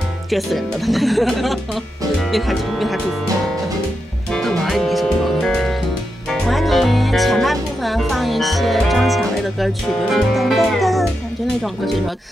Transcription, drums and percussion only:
0.01 ride medium
0.44 hi-hat pedal soft
0.44 ride medium
0.72 ride medium
1.29 cross-stick medium
1.29 hi-hat pedal medium
1.29 ride medium
1.58 ride soft
1.71 ride medium
2.00 snare soft
2.14 hi-hat pedal medium
2.14 ride medium
2.43 kick medium
2.56 ride soft
2.99 hi-hat pedal medium
2.99 ride medium
3.27 snare medium
3.27 ride medium
3.56 snare soft
3.69 snare soft
3.83 hi-hat pedal soft
3.83 ride medium
4.12 kick medium
4.26 ride medium
4.41 snare soft
4.55 snare soft
4.69 hi-hat pedal medium
4.69 ride medium
4.98 ride soft
5.12 ride medium
5.40 ride soft
5.54 hi-hat pedal medium
5.54 ride medium
5.83 ride soft
5.97 ride medium
6.26 ride soft
6.39 hi-hat pedal medium
6.39 ride medium
6.68 kick soft
6.82 ride medium
7.11 kick soft
7.24 hi-hat pedal medium
7.24 ride medium
7.39 snare soft
7.53 snare soft
7.66 ride medium
7.95 kick medium
8.09 hi-hat pedal medium
8.09 ride medium
8.52 ride medium
8.80 kick medium
8.80 ride medium
8.94 hi-hat pedal medium
9.23 snare soft
9.23 ride soft
9.37 ride medium
9.79 hi-hat pedal medium
9.79 ride medium
10.08 ride soft
10.21 ride medium
10.64 hi-hat pedal medium
10.64 ride medium
11.07 ride medium
11.49 hi-hat pedal medium
11.49 ride medium
11.91 ride medium

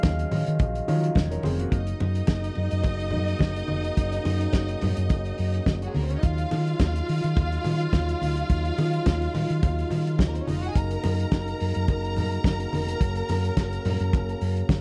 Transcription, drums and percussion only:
0.03 kick loud
0.03 snare loud
0.03 closed hi-hat medium
0.03 high conga medium
0.19 closed hi-hat soft
0.31 open hi-hat medium
0.31 muted conga soft
0.31 low conga medium
0.47 closed hi-hat medium
0.59 kick loud
0.59 closed hi-hat medium
0.59 muted conga medium
0.75 closed hi-hat soft
0.88 open hi-hat medium
1.04 closed hi-hat soft
1.15 kick loud
1.15 snare loud
1.15 closed hi-hat medium
1.15 high conga medium
1.31 closed hi-hat medium
1.43 open hi-hat medium
1.43 high conga medium
1.59 closed hi-hat medium
1.72 kick medium
1.72 closed hi-hat medium
1.87 closed hi-hat soft
2.00 muted conga medium
2.15 closed hi-hat soft
2.27 kick medium
2.27 snare medium
2.27 closed hi-hat medium
2.27 high conga medium
2.44 closed hi-hat soft
2.55 muted conga soft
2.71 closed hi-hat soft
2.83 kick loud
2.83 closed hi-hat soft
2.83 muted conga medium
3.00 closed hi-hat soft
3.11 low conga medium
3.28 closed hi-hat soft
3.39 kick loud
3.39 snare loud
3.39 closed hi-hat medium
3.39 high conga medium
3.56 closed hi-hat soft
3.68 high conga medium
3.84 closed hi-hat soft
3.97 kick medium
3.97 closed hi-hat medium
4.12 closed hi-hat soft
4.25 open hi-hat medium
4.25 muted conga medium
4.41 closed hi-hat soft
4.53 kick loud
4.53 snare loud
4.53 closed hi-hat medium
4.53 high conga medium
4.68 closed hi-hat soft
4.81 open hi-hat medium
4.81 muted conga soft
4.81 low conga medium
4.96 closed hi-hat soft
5.09 kick loud
5.09 closed hi-hat medium
5.09 muted conga soft
5.25 closed hi-hat soft
5.38 open hi-hat medium
5.53 closed hi-hat soft
5.66 kick medium
5.66 snare medium
5.66 closed hi-hat medium
5.66 high conga medium
5.82 closed hi-hat soft
5.95 open hi-hat medium
5.95 high conga medium
6.10 closed hi-hat soft
6.23 kick medium
6.23 closed hi-hat medium
6.38 closed hi-hat soft
6.51 open hi-hat medium
6.51 muted conga medium
6.67 closed hi-hat soft
6.79 kick loud
6.79 snare loud
6.79 closed hi-hat medium
6.79 high conga medium
6.96 closed hi-hat soft
7.09 open hi-hat medium
7.24 closed hi-hat soft
7.37 kick loud
7.37 closed hi-hat medium
7.37 muted conga medium
7.52 closed hi-hat soft
7.64 open hi-hat medium
7.64 low conga medium
7.80 closed hi-hat soft
7.93 kick loud
7.93 snare loud
7.93 closed hi-hat medium
7.93 high conga medium
8.09 closed hi-hat soft
8.22 open hi-hat medium
8.22 high conga medium
8.37 closed hi-hat medium
8.50 kick medium
8.50 closed hi-hat medium
8.65 closed hi-hat soft
8.78 open hi-hat medium
8.78 muted conga medium
8.94 closed hi-hat soft
9.06 kick loud
9.06 snare loud
9.06 closed hi-hat medium
9.06 high conga medium
9.22 closed hi-hat soft
9.35 open hi-hat medium
9.35 muted conga soft
9.35 low conga medium
9.50 closed hi-hat soft
9.63 kick loud
9.63 closed hi-hat medium
9.63 muted conga medium
9.79 closed hi-hat soft
9.90 open hi-hat medium
9.90 low conga medium
10.07 closed hi-hat soft
10.19 kick loud
10.19 snare loud
10.19 closed hi-hat medium
10.19 high conga medium
10.35 closed hi-hat soft
10.47 open hi-hat medium
10.47 high conga medium
10.63 closed hi-hat soft
10.75 kick medium
10.75 closed hi-hat medium
10.91 closed hi-hat soft
11.04 open hi-hat medium
11.04 muted conga medium
11.19 closed hi-hat soft
11.32 kick loud
11.32 snare loud
11.32 closed hi-hat medium
11.32 high conga medium
11.47 closed hi-hat soft
11.60 open hi-hat medium
11.75 closed hi-hat soft
11.88 kick loud
11.88 closed hi-hat medium
11.88 muted conga medium
12.04 closed hi-hat soft
12.17 open hi-hat medium
12.17 low conga medium
12.32 closed hi-hat soft
12.44 kick loud
12.44 snare loud
12.44 closed hi-hat medium
12.44 high conga medium
12.60 closed hi-hat soft
12.73 open hi-hat medium
12.73 high conga medium
12.88 closed hi-hat medium
13.01 kick loud
13.01 closed hi-hat medium
13.15 closed hi-hat soft
13.28 open hi-hat medium
13.28 muted conga medium
13.45 closed hi-hat soft
13.57 kick loud
13.57 snare loud
13.57 closed hi-hat medium
13.57 high conga medium
13.73 closed hi-hat soft
13.85 open hi-hat medium
13.85 low conga medium
14.00 closed hi-hat soft
14.13 kick loud
14.13 closed hi-hat medium
14.13 muted conga medium
14.29 closed hi-hat soft
14.41 open hi-hat medium
14.57 closed hi-hat soft
14.69 kick loud
14.69 snare loud
14.69 closed hi-hat medium
14.69 high conga medium

